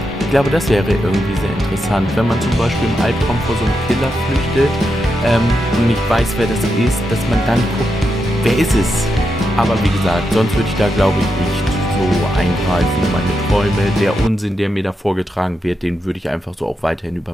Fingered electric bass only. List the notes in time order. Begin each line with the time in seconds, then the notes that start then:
0.21 A1
0.45 A1
0.68 A1
0.91 A1
1.14 A1
1.36 C#2
1.60 A1
1.84 A1
2.06 D2
2.30 E2
2.52 E1
2.76 E1
2.98 E2
3.21 E1
3.44 E1
3.67 E1
3.91 E1
4.14 E1
4.36 E1
4.60 E1
4.82 E1
5.04 E1
5.28 E1
5.50 B1
5.73 E1
5.96 G1
6.19 A1
6.43 A1
6.65 A2
6.87 A1
7.12 A1
7.33 A1
7.58 A1
7.80 A1
8.03 A1
8.25 A1
8.49 A1
8.71 A1
8.93 A1
9.17 E2
9.39 A1
9.62 E1
9.85 G1
10.09 G1
10.31 G2
10.54 G1
10.78 G1
10.99 G1
11.22 G1
11.46 G1
11.68 G1
11.91 G1
12.14 G1
12.35 G1
12.60 G1
12.81 D2
13.06 G1
13.29 D2
13.50 A1
13.73 A1
13.96 A2
14.19 A1